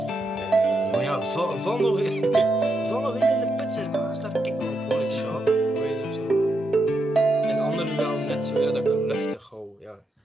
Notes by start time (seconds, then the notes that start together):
Already playing: D5
0.09 G3 A4
0.37 A4
0.52 E5
0.64 D4
0.94 G4 D5
1.22 A4
1.50 D3
1.80 G4
2.23 B4
2.33 A2 C5 E5
2.62 E4 D5
3.21 C4 E5
3.48 muted clean electric guitar stroke
3.77 E3
3.94 D5
4.35 C5
4.61 A2 E4
4.91 E4 C5
5.18 A3
5.47 C4 A4
5.76 E4
6.04 E3
6.30 G4
6.73 A4
6.88 D3, muted clean electric guitar stroke
7.16 F4 E5
7.44 A3
7.73 C4
7.87 D4
7.99 F4 D5
8.28 A2 C5
8.56 B4
8.86 A4
9.13 G3 D4 G4